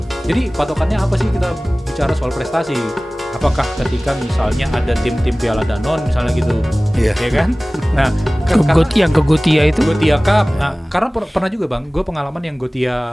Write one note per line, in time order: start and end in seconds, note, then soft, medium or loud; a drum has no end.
0.00 0.72 C#4 medium
0.00 0.54 G#4 medium
0.00 8.23 A#4 medium
0.00 1.06 D#5 medium
0.00 3.41 F5 medium
0.00 4.37 C#6 medium
0.00 closed hi-hat soft
0.00 shaker soft
0.10 0.19 F4 loud
0.10 0.19 G#4 medium
0.10 0.19 A#4 medium
0.10 0.19 C#5 medium
0.10 0.19 F5 loud
0.10 open hi-hat loud
0.10 shaker medium
0.24 0.30 A#1 medium
0.24 closed hi-hat medium
0.24 shaker soft
0.32 kick loud
0.32 cross-stick loud
0.32 claves medium
0.32 shaker soft
0.46 closed hi-hat medium
0.46 shaker soft
0.54 0.63 F4 medium
0.54 0.63 G#4 medium
0.54 0.63 A#4 medium
0.54 0.63 C#5 medium
0.54 0.63 F5 medium
0.54 open hi-hat medium
0.54 shaker medium
0.68 cross-stick soft
0.68 closed hi-hat medium
0.68 shaker soft
0.77 0.91 F4 medium
0.77 0.91 G#4 medium
0.77 0.91 A#4 medium
0.77 0.91 C#5 medium
0.77 0.91 A#5 loud
0.77 kick loud
0.77 shaker soft
0.90 1.51 A#1 medium
0.90 closed hi-hat medium
0.90 shaker soft
0.98 cross-stick medium
0.98 open hi-hat loud
0.98 shaker medium
1.12 closed hi-hat medium
1.12 shaker soft
1.20 1.30 F4 medium
1.20 1.30 G#4 medium
1.20 1.30 A#4 medium
1.20 1.30 C#5 medium
1.20 1.30 F5 loud
1.20 kick loud
1.20 cross-stick loud
1.20 shaker soft
1.34 1.40 F5 medium
1.34 kick medium
1.34 shaker soft
1.43 1.52 F4 medium
1.43 1.52 G#4 medium
1.43 1.52 A#4 medium
1.43 1.52 C#5 medium
1.43 1.52 F5 loud
1.43 open hi-hat medium
1.43 shaker medium
1.56 1.66 F5 medium
1.56 closed hi-hat medium
1.56 shaker soft
1.65 1.75 A#1 loud
1.65 1.74 F4 medium
1.65 1.74 G#4 medium
1.65 1.74 A#4 medium
1.65 1.74 C#5 medium
1.65 1.74 F5 medium
1.65 kick loud
1.65 shaker soft
1.79 closed hi-hat soft
1.79 shaker soft
1.86 1.96 F4 medium
1.86 1.96 G#4 medium
1.86 1.96 A#4 medium
1.86 1.96 C#5 medium
1.86 1.96 G#5 medium
1.86 open hi-hat loud
1.86 shaker medium
2.01 2.07 A#1 medium
2.01 closed hi-hat medium
2.01 shaker soft
2.09 kick loud
2.09 cross-stick loud
2.09 claves medium
2.09 shaker soft
2.23 closed hi-hat medium
2.23 shaker soft
2.31 2.63 F4 medium
2.31 2.63 G#4 medium
2.31 2.63 A#4 medium
2.31 2.63 C#5 medium
2.31 2.64 F5 medium
2.31 open hi-hat medium
2.31 shaker medium
2.45 2.50 D#5 medium
2.45 cross-stick medium
2.45 closed hi-hat medium
2.45 shaker soft
2.52 2.62 D#5 medium
2.52 shaker soft
2.67 2.72 F4 medium
2.67 2.72 G#4 medium
2.67 2.72 A#4 medium
2.67 2.72 C#5 medium
2.67 2.72 F5 medium
2.67 closed hi-hat medium
2.67 shaker soft
2.75 3.17 F4 loud
2.75 3.17 G#4 medium
2.75 3.17 A#4 medium
2.75 3.17 C#5 medium
2.75 3.17 F5 loud
2.75 cross-stick medium
2.75 open hi-hat loud
2.75 shaker medium
2.89 closed hi-hat medium
2.89 shaker soft
2.97 cross-stick loud
2.97 shaker soft
3.11 closed hi-hat soft
3.11 shaker soft
3.19 3.33 F4 medium
3.19 3.33 G#4 medium
3.19 3.33 A#4 medium
3.19 3.33 C#5 medium
3.19 3.33 F5 loud
3.19 open hi-hat loud
3.19 shaker medium
3.33 closed hi-hat medium
3.33 shaker soft
3.41 3.52 D#1 loud
3.41 8.23 D#4 medium
3.41 3.50 F#4 medium
3.41 3.50 A#4 medium
3.41 3.50 C#5 medium
3.41 3.50 D#5 medium
3.41 3.50 F#5 medium
3.41 kick loud
3.41 crash loud
3.41 downlifter medium
3.41 shaker medium
3.55 closed hi-hat medium
3.55 shaker soft
3.63 3.72 F#4 loud
3.63 3.72 A#4 medium
3.63 3.72 C#5 medium
3.63 3.72 D#5 medium
3.63 3.72 F#5 loud
3.63 open hi-hat loud
3.63 shaker medium
3.77 3.83 D#1 medium
3.77 closed hi-hat medium
3.77 shaker soft
3.85 kick loud
3.85 cross-stick loud
3.85 claves medium
3.85 shaker medium
3.99 8.15 F#5 medium
3.99 closed hi-hat medium
3.99 shaker soft
4.07 4.16 F#4 medium
4.07 4.16 A#4 medium
4.07 4.16 C#5 medium
4.07 4.16 D#5 medium
4.07 4.16 F#5 medium
4.07 open hi-hat loud
4.07 shaker medium
4.21 cross-stick medium
4.21 closed hi-hat medium
4.21 shaker soft
4.29 4.44 F#4 medium
4.29 4.44 A#4 medium
4.29 4.44 C#5 medium
4.29 4.44 D#5 medium
4.29 4.44 A#5 loud
4.29 kick loud
4.29 shaker soft
4.43 5.04 D#1 medium
4.43 shaker soft
4.52 cross-stick medium
4.52 open hi-hat loud
4.52 shaker medium
4.65 closed hi-hat medium
4.65 shaker soft
4.73 4.83 F#4 medium
4.73 4.83 A#4 medium
4.73 4.83 C#5 medium
4.73 4.83 D#5 medium
4.73 4.83 F#5 loud
4.73 kick loud
4.73 cross-stick loud
4.73 shaker medium
4.87 4.93 F5 medium
4.87 kick medium
4.87 shaker soft
4.96 5.05 F#4 medium
4.96 5.05 A#4 medium
4.96 5.05 C#5 medium
4.96 5.05 D#5 medium
4.96 5.04 F5 medium
4.96 5.05 F#5 loud
4.96 open hi-hat loud
4.96 shaker medium
5.09 5.19 F5 medium
5.09 closed hi-hat medium
5.09 shaker soft
5.18 5.28 D#1 loud
5.18 5.27 F#4 medium
5.18 5.27 A#4 medium
5.18 5.27 C#5 medium
5.18 5.27 D#5 medium
5.18 5.27 F#5 medium
5.18 kick loud
5.18 shaker medium
5.32 closed hi-hat medium
5.32 shaker soft
5.40 5.49 F#4 medium
5.40 5.49 A#4 medium
5.40 5.49 C#5 medium
5.40 5.49 D#5 medium
5.40 5.49 G#5 medium
5.40 open hi-hat loud
5.40 shaker loud
5.53 5.60 D#1 medium
5.53 closed hi-hat medium
5.53 shaker soft
5.61 kick loud
5.61 cross-stick loud
5.61 claves medium
5.61 shaker soft
5.76 closed hi-hat medium
5.76 shaker soft
5.83 6.17 F#4 medium
5.83 6.17 A#4 medium
5.83 6.17 C#5 medium
5.83 6.17 D#5 medium
5.83 6.17 F#5 medium
5.83 open hi-hat loud
5.83 shaker medium
5.98 6.03 D#5 medium
5.98 cross-stick medium
5.98 closed hi-hat medium
5.98 shaker soft
6.06 6.15 D#5 medium
6.06 kick loud
6.06 shaker medium
6.20 6.25 F#4 medium
6.20 6.25 A#4 medium
6.20 6.25 C#5 medium
6.20 6.25 D#5 medium
6.20 6.25 F#5 medium
6.20 closed hi-hat soft
6.20 shaker soft
6.28 6.69 D#2 medium
6.28 6.39 D#5 medium
6.28 cross-stick medium
6.28 open hi-hat loud
6.28 shaker loud
6.42 6.48 D#5 medium
6.42 cross-stick medium
6.42 closed hi-hat medium
6.42 shaker soft
6.49 6.78 C#5 medium
6.49 kick loud
6.49 cross-stick loud
6.49 shaker medium
6.64 6.69 F#4 medium
6.64 6.69 A#4 medium
6.64 6.69 C#5 medium
6.64 6.69 D#5 medium
6.64 6.69 F#5 medium
6.64 kick medium
6.64 closed hi-hat soft
6.64 shaker soft
6.72 6.90 G#2 medium
6.72 10.65 G#4 medium
6.72 open hi-hat loud
6.72 shaker medium
6.85 10.65 D#5 medium
6.85 closed hi-hat medium
6.85 shaker soft
6.94 7.05 G#1 loud
6.94 7.03 F#4 medium
6.94 7.03 G#4 medium
6.94 7.03 C5 medium
6.94 7.03 D#5 medium
6.94 7.03 F#5 medium
6.94 kick loud
6.94 shaker medium
7.08 closed hi-hat soft
7.08 shaker soft
7.16 7.25 F#4 loud
7.16 7.25 G#4 medium
7.16 7.25 C5 medium
7.16 7.25 D#5 medium
7.16 7.25 F#5 loud
7.16 10.65 A#5 medium
7.16 open hi-hat loud
7.16 shaker loud
7.30 7.36 G#1 medium
7.30 closed hi-hat medium
7.30 shaker soft
7.38 10.65 C6 medium
7.38 kick loud
7.38 cross-stick loud
7.38 claves medium
7.38 shaker soft
7.52 closed hi-hat soft
7.52 shaker soft
7.60 7.69 F#4 medium
7.60 7.69 G#4 medium
7.60 7.69 C5 medium
7.60 7.69 D#5 medium
7.60 7.69 F#5 medium
7.60 open hi-hat loud
7.60 shaker medium
7.74 cross-stick medium
7.74 closed hi-hat medium
7.74 shaker soft
7.82 7.97 F#4 medium
7.82 7.97 G#4 medium
7.82 7.97 C5 medium
7.82 7.97 D#5 medium
7.82 7.97 A#5 loud
7.82 kick loud
7.82 shaker medium
7.96 8.57 G#1 medium
7.96 shaker soft
8.05 cross-stick medium
8.05 open hi-hat loud
8.05 shaker loud
8.18 closed hi-hat medium
8.18 shaker soft
8.26 8.35 F#4 medium
8.26 8.35 G#4 medium
8.26 8.35 C5 medium
8.26 8.35 D#5 medium
8.26 8.35 F#5 loud
8.26 kick loud
8.26 cross-stick loud
8.26 shaker medium
8.40 8.46 F5 medium
8.40 kick medium
8.40 shaker soft
8.48 8.58 F#4 loud
8.48 8.57 G#4 medium
8.48 8.58 C5 medium
8.48 8.57 D#5 medium
8.48 8.57 F5 medium
8.48 8.57 F#5 loud
8.48 open hi-hat loud
8.48 shaker medium
8.62 8.72 F5 medium
8.62 closed hi-hat medium
8.62 shaker soft
8.71 8.81 G#1 loud
8.71 8.80 F#4 medium
8.71 8.80 G#4 medium
8.71 8.80 C5 medium
8.71 8.80 D#5 medium
8.71 8.80 F#5 medium
8.71 kick loud
8.71 shaker medium
8.85 closed hi-hat medium
8.85 shaker soft
8.93 9.02 F#4 medium
8.93 9.02 G#4 medium
8.93 9.02 C5 medium
8.93 9.02 D#5 medium
8.93 9.02 G#5 medium
8.93 open hi-hat loud
8.93 shaker loud
9.06 9.13 G#1 medium
9.06 closed hi-hat medium
9.06 shaker soft
9.14 kick loud
9.14 cross-stick loud
9.14 claves medium
9.14 shaker medium
9.29 closed hi-hat medium
9.29 shaker soft
9.36 9.69 F#4 medium
9.36 9.69 G#4 medium
9.36 9.69 C5 medium
9.36 9.69 D#5 medium
9.36 9.69 F#5 medium
9.36 open hi-hat loud
9.36 shaker loud
9.50 9.56 D#5 medium
9.50 cross-stick medium
9.50 closed hi-hat medium
9.50 shaker soft
9.59 9.68 D#5 medium
9.59 kick loud
9.59 shaker medium
9.73 9.78 F#4 medium
9.73 9.78 G#4 medium
9.73 9.78 C5 medium
9.73 9.78 D#5 medium
9.73 9.78 F#5 medium
9.73 closed hi-hat soft
9.73 shaker soft
9.80 10.22 G#2 medium
9.80 10.23 F#4 loud
9.80 10.23 G#4 medium
9.80 10.23 C5 medium
9.80 10.23 D#5 medium
9.80 10.23 F#5 loud
9.80 cross-stick medium
9.80 open hi-hat loud
9.80 shaker medium
9.94 cross-stick medium
9.94 closed hi-hat medium
9.94 shaker soft
10.03 kick loud
10.03 cross-stick loud
10.03 shaker medium
10.17 kick medium
10.17 closed hi-hat soft
10.17 shaker soft
10.25 10.43 G#2 medium
10.25 10.39 F#4 medium
10.25 10.39 G#4 medium
10.25 10.39 C5 medium
10.25 10.39 D#5 medium
10.25 10.39 F#5 loud
10.25 open hi-hat loud
10.25 shaker loud
10.39 closed hi-hat medium
10.39 shaker soft
10.47 10.57 C#2 loud
10.47 10.56 F4 medium
10.47 10.56 G#4 medium
10.47 10.56 C5 medium
10.47 10.56 C#5 medium
10.47 10.56 F5 medium
10.47 kick loud
10.47 shaker soft
10.61 closed hi-hat medium
10.61 shaker soft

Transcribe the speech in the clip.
Jadi patokannya apa sih kita bicara soal prestasi? Apakah ketika misalnya ada tim-tim Piala Danon misalnya gitu, Iya. ya kan? Nah, Ke ka- Got- yang ke Gotia itu Gotia Cup. Ya. Nah, karena per- pernah juga bang, gue pengalaman yang Gotia